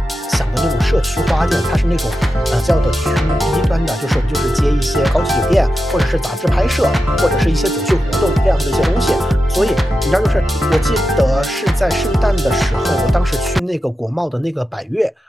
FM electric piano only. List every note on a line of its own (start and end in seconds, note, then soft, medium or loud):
0.57 0.77 F4 medium
0.57 0.77 G4 medium
0.57 0.77 A4 medium
0.57 0.77 E5 medium
0.80 0.95 F4 medium
0.80 0.95 G4 medium
0.80 0.95 A4 medium
0.80 0.95 E5 loud
1.17 1.30 F4 medium
1.17 1.30 G4 medium
1.17 1.30 A4 medium
1.17 1.30 E5 medium
1.40 1.50 F4 loud
1.40 1.50 G4 medium
1.40 1.50 A4 medium
1.40 1.50 E5 loud
1.51 1.62 F4 medium
1.51 1.62 G4 medium
1.51 1.62 A4 medium
1.51 1.62 G5 loud
1.64 2.32 G4 medium
1.64 2.32 A4 medium
1.64 2.32 C5 medium
1.64 2.32 E5 medium
2.35 2.57 G4 medium
2.35 2.57 A4 medium
2.35 2.57 C5 medium
2.35 2.57 E5 medium
2.70 2.92 F4 medium
2.70 2.92 C5 medium
2.70 2.92 D5 medium
2.70 2.92 E5 loud
3.06 3.26 F4 medium
3.06 3.26 C5 medium
3.06 3.26 D5 medium
3.06 3.26 E5 loud
3.29 3.38 F4 loud
3.29 3.38 C5 medium
3.29 3.38 D5 medium
3.29 3.38 E5 loud
3.40 3.50 G4 medium
3.40 3.50 A4 medium
3.40 3.50 A#4 medium
3.40 3.50 F5 loud
3.53 3.66 G4 medium
3.53 3.66 A4 medium
3.53 3.66 A#4 medium
3.53 3.66 G5 medium
4.35 4.55 F4 medium
4.35 4.55 G4 medium
4.35 4.55 A4 medium
4.35 4.55 E5 loud
4.58 4.73 F4 medium
4.58 4.73 G4 medium
4.58 4.73 A4 medium
4.58 4.73 E5 loud
4.95 5.08 F4 medium
4.95 5.08 G4 medium
4.95 5.08 A4 medium
4.95 5.08 E5 medium
5.18 5.28 F4 medium
5.18 5.28 G4 medium
5.18 5.28 A4 medium
5.18 5.28 E5 loud
5.29 5.40 F4 medium
5.29 5.40 G4 medium
5.29 5.40 A4 medium
5.29 5.40 G5 loud
5.42 6.10 G4 medium
5.42 6.10 A4 medium
5.42 6.10 C5 medium
5.42 6.10 E5 medium
6.47 6.70 F4 medium
6.47 6.70 C5 medium
6.47 6.70 D5 medium
6.47 6.70 E5 loud
6.84 7.04 F4 medium
6.84 7.04 C5 medium
6.84 7.04 D5 medium
6.84 7.04 E5 medium
7.07 7.16 F4 loud
7.07 7.16 C5 medium
7.07 7.16 D5 medium
7.07 7.16 E5 loud
7.18 7.28 G4 medium
7.18 7.28 A4 medium
7.18 7.28 A#4 medium
7.18 7.28 F5 loud
7.31 7.44 G4 medium
7.31 7.44 A4 medium
7.31 7.44 A#4 medium
7.31 7.44 G5 medium
8.13 8.33 F4 medium
8.13 8.33 G4 medium
8.13 8.33 A4 medium
8.13 8.33 E5 loud
8.36 8.51 F4 medium
8.36 8.51 G4 medium
8.36 8.51 A4 medium
8.36 8.51 E5 loud
8.73 8.86 F4 medium
8.73 8.86 G4 medium
8.73 8.86 A4 medium
8.73 8.86 E5 medium
8.96 9.06 F4 loud
8.96 9.06 G4 medium
8.96 9.06 A4 medium
8.96 9.06 E5 loud
9.07 9.18 F4 loud
9.07 9.18 G4 medium
9.07 9.18 A4 medium
9.07 9.18 G5 loud
9.20 9.88 G4 medium
9.20 9.88 A4 medium
9.20 9.88 C5 medium
9.20 9.88 E5 medium
9.91 10.13 G4 medium
9.91 10.13 A4 medium
9.91 10.13 C5 medium
9.91 10.13 E5 medium
10.25 10.48 F4 medium
10.25 10.48 C5 medium
10.25 10.48 D5 medium
10.25 10.48 E5 loud
10.62 10.81 F4 medium
10.62 10.81 C5 medium
10.62 10.81 D5 medium
10.62 10.81 E5 loud
10.85 10.94 F4 loud
10.85 10.94 C5 medium
10.85 10.94 D5 medium
10.85 10.94 E5 loud
10.96 11.06 G4 medium
10.96 11.06 A4 medium
10.96 11.06 A#4 medium
10.96 11.06 F5 loud
11.09 11.22 G4 medium
11.09 11.22 A4 medium
11.09 11.22 A#4 medium
11.09 11.22 G5 medium
11.91 12.11 F4 medium
11.91 12.11 G4 medium
11.91 12.11 A4 medium
11.91 12.11 E5 medium
12.14 12.29 F4 medium
12.14 12.29 G4 medium
12.14 12.29 A4 medium
12.14 12.29 E5 loud
12.51 12.64 F4 medium
12.51 12.64 G4 medium
12.51 12.64 A4 medium
12.51 12.64 E5 medium
12.74 12.84 F4 loud
12.74 12.84 G4 medium
12.74 12.84 A4 medium
12.74 12.84 E5 loud
12.85 12.96 F4 loud
12.85 12.96 G4 medium
12.85 12.96 A4 medium
12.85 12.96 G5 loud
12.98 13.59 G4 medium
12.98 13.59 A4 medium
12.98 13.59 C5 medium
12.98 13.59 E5 medium